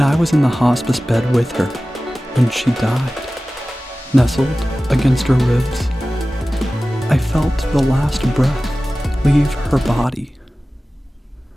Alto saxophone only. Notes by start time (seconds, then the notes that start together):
0.03 E4
0.33 F#4
1.14 B4
1.54 A4
1.75 F#4
2.06 F#4
2.56 F#4
2.67 F#4
2.76 F#4
3.17 E4
4.38 B4
4.79 A4
4.99 F#4
5.31 F#4
5.40 A4
6.01 F#4
6.41 E4
6.52 E4
6.82 F#4
7.63 B4
8.03 A4
8.23 F#4
8.55 F#4
9.04 F#4
9.16 F#4
9.25 F#4
9.65 E4